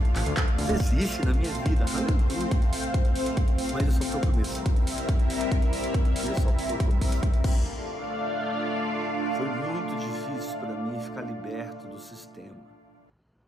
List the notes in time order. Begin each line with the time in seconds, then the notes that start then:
Already playing: A3 D4 F4 D5 F5
0.05 closed hi-hat
0.16 A1, clap, open hi-hat
0.26 D2, closed hi-hat
0.37 kick, clap, closed hi-hat
0.48 closed hi-hat
0.58 D2, open hi-hat
0.69 D1, closed hi-hat
0.80 C4 C5, kick, closed hi-hat
0.91 closed hi-hat
1.01 open hi-hat
1.12 closed hi-hat
1.23 kick, closed hi-hat
1.34 closed hi-hat
1.44 open hi-hat
1.55 closed hi-hat
1.66 kick, closed hi-hat
1.76 closed hi-hat
1.87 open hi-hat
1.98 closed hi-hat
2.08 kick, closed hi-hat
2.19 closed hi-hat
2.30 open hi-hat
2.41 closed hi-hat
2.51 kick, closed hi-hat
2.62 closed hi-hat
2.73 open hi-hat
2.83 closed hi-hat
2.94 kick, closed hi-hat
3.05 closed hi-hat
3.16 open hi-hat
3.26 closed hi-hat
3.37 kick, closed hi-hat
3.48 closed hi-hat
3.58 open hi-hat
3.69 closed hi-hat
3.80 kick, closed hi-hat
3.91 closed hi-hat
4.01 open hi-hat
4.12 closed hi-hat
4.23 G3 E4 A#4 E5, kick, closed hi-hat
4.34 closed hi-hat
4.44 open hi-hat
4.55 closed hi-hat
4.66 kick, closed hi-hat
4.76 closed hi-hat
4.87 open hi-hat
4.98 closed hi-hat
5.09 kick, closed hi-hat
5.19 closed hi-hat
5.30 open hi-hat
5.41 closed hi-hat
5.52 kick, closed hi-hat
5.62 closed hi-hat
5.73 open hi-hat
5.84 closed hi-hat
5.94 kick, closed hi-hat
6.05 closed hi-hat
6.16 open hi-hat
6.27 closed hi-hat
6.37 kick, closed hi-hat
6.48 closed hi-hat
6.59 open hi-hat
6.69 closed hi-hat
6.80 kick, closed hi-hat
6.91 closed hi-hat
7.01 kick, open hi-hat
7.12 closed hi-hat
7.23 kick, closed hi-hat
7.34 closed hi-hat
7.44 A3 D4 F4 D5 F5, kick, crash